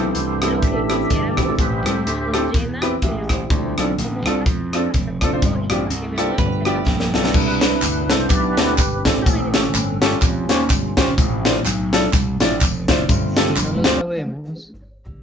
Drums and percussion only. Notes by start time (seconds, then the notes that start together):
0.15 closed hi-hat
0.42 cross-stick, closed hi-hat
0.62 kick, closed hi-hat
0.89 cross-stick, closed hi-hat
1.10 kick, closed hi-hat
1.37 kick, cross-stick, closed hi-hat
1.59 kick, closed hi-hat
1.86 cross-stick, closed hi-hat
2.07 closed hi-hat
2.34 cross-stick, closed hi-hat
2.54 kick, closed hi-hat
2.82 cross-stick, closed hi-hat
3.02 kick, closed hi-hat
3.29 kick, cross-stick, closed hi-hat
3.50 kick, closed hi-hat
3.78 cross-stick, closed hi-hat
3.98 closed hi-hat
4.26 cross-stick, closed hi-hat
4.46 kick, closed hi-hat
4.73 cross-stick, closed hi-hat
4.94 kick, closed hi-hat
5.21 kick, cross-stick, closed hi-hat
5.42 kick, closed hi-hat
5.70 cross-stick, closed hi-hat
5.90 closed hi-hat
6.18 cross-stick, closed hi-hat
6.38 kick, closed hi-hat
6.65 cross-stick, closed hi-hat
6.87 kick, snare
7.00 snare
7.14 snare
7.24 snare
7.34 kick, crash, tambourine
7.61 snare, closed hi-hat, tambourine
7.82 clap, closed hi-hat, tambourine
8.10 snare, closed hi-hat, tambourine
8.30 kick, clap, closed hi-hat, tambourine
8.57 snare, closed hi-hat, tambourine
8.78 kick, clap, closed hi-hat, tambourine
9.05 kick, snare, closed hi-hat, tambourine
9.26 kick, closed hi-hat, tambourine
9.54 snare, closed hi-hat, tambourine
9.75 clap, closed hi-hat, tambourine
10.02 snare, closed hi-hat, tambourine
10.22 kick, clap, closed hi-hat, tambourine
10.49 snare, closed hi-hat, tambourine
10.69 kick, clap, closed hi-hat, tambourine
10.97 kick, snare, closed hi-hat, tambourine
11.18 kick, closed hi-hat, tambourine
11.45 snare, closed hi-hat, tambourine
11.66 clap, closed hi-hat, tambourine
11.93 snare, closed hi-hat, tambourine
12.13 kick, clap, closed hi-hat, tambourine
12.40 snare, closed hi-hat, tambourine
12.61 kick, clap, closed hi-hat, tambourine
12.88 kick, snare, closed hi-hat, tambourine
13.09 kick, closed hi-hat, tambourine
13.36 snare, closed hi-hat, tambourine
13.57 clap, closed hi-hat, tambourine
13.84 snare, closed hi-hat, tambourine